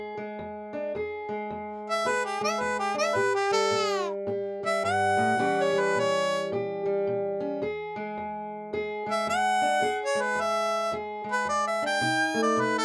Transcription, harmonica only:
1.90 2.10 E5 loud
2.08 2.24 B4 medium
2.25 2.43 G4 medium
2.44 2.63 E5 medium
2.61 2.79 B4 medium
2.79 2.98 G4 medium
2.98 3.17 E5 medium
3.16 3.34 B4 medium
3.35 3.52 G4 medium
3.53 4.08 A4 medium
4.66 4.84 E5 loud
4.85 5.64 F#5 loud
5.63 5.82 C#5 medium
5.80 6.01 B4 medium
5.99 6.52 C#5 loud
9.11 9.29 E5 medium
9.30 10.00 F#5 loud
10.06 10.23 C#5 medium
10.21 10.43 B4 medium
10.41 10.93 E5 loud
11.32 11.48 B4 medium
11.49 11.66 D5 medium
11.67 11.85 E5 medium
11.86 12.39 G5 loud
12.42 12.62 D5 medium
12.61 12.77 B4 medium
12.78 12.85 A4 medium

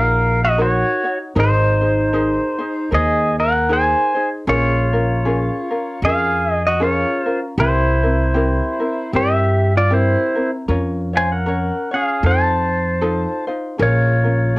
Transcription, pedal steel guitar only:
0.00 0.40 A#4 medium
0.00 0.45 F5 medium
0.45 0.59 F#4 medium
0.45 0.60 D#5 medium
0.62 1.18 F#4 medium
0.62 1.18 C#5 medium
1.39 2.89 D#4 medium
1.39 2.98 C5 loud
2.94 3.36 G#4 medium
2.94 3.36 D#5 medium
3.40 3.69 A#4 medium
3.40 3.72 F#5 medium
3.73 4.29 C5 medium
3.73 4.29 G#5 loud
4.49 6.00 F4 medium
4.49 6.08 C#5 medium
6.05 6.62 G#4 medium
6.05 6.53 F5 medium
6.53 6.67 D#5 medium
6.67 6.81 F#4 medium
6.67 6.82 D#5 medium
6.83 7.40 F4 medium
6.83 7.24 C#5 medium
7.24 7.39 C5 medium
7.60 9.11 E4 medium
7.60 9.10 C5 medium
9.16 9.72 G4 medium
9.16 9.77 E5 medium
9.77 9.91 F4 medium
9.77 9.93 D5 medium
9.94 10.50 E4 medium
9.94 10.50 C5 medium
11.17 11.31 C5 medium
11.17 11.32 G#5 medium
11.32 11.89 A#4 medium
11.32 11.95 F#5 medium
11.94 12.24 G#4 medium
11.94 12.26 F5 medium
12.26 13.45 C5 medium
12.26 13.44 A5 medium
13.82 14.58 F4 medium
13.82 14.58 C#5 medium

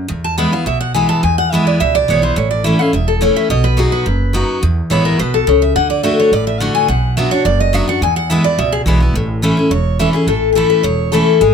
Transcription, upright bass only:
0.10 0.45 E2 medium
0.66 1.01 B1 medium
1.23 1.58 E2 medium
1.80 2.04 C#2 medium
2.09 2.33 B1 medium
2.37 2.72 A1 medium
2.93 3.28 E1 medium
3.50 3.85 B1 medium
4.06 4.41 F#1 medium
4.63 4.80 E2 medium
4.91 5.15 A1 medium
5.19 5.43 B1 medium
5.47 5.71 C#2 medium
5.75 6.10 D2 medium
6.32 6.67 A1 medium
6.88 7.24 B1 medium
7.45 7.80 F#1 medium
8.01 8.36 E2 loud
8.58 8.82 C#2 medium
8.86 9.10 B1 medium
9.14 9.49 A1 loud
9.71 10.06 E1 medium
10.27 10.62 A1 medium
10.84 11.19 E1 medium
11.41 11.53 G#1 medium

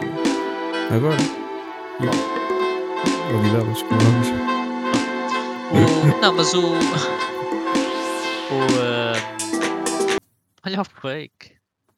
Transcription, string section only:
0.00 3.12 E4 medium
0.00 1.66 G4 medium
0.00 9.89 A4 medium
0.00 1.66 G5 medium
1.66 9.16 F#4 medium
2.18 9.16 C5 medium
2.39 9.99 A5 medium
9.16 10.18 E4 medium
9.54 10.18 G4 medium
9.80 10.18 G5 medium
10.07 10.18 B4 medium

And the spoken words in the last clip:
know? Agora. E, Qual? Odivelas, como é óbvio. O, não, mas o. O. ahm, olha o fake.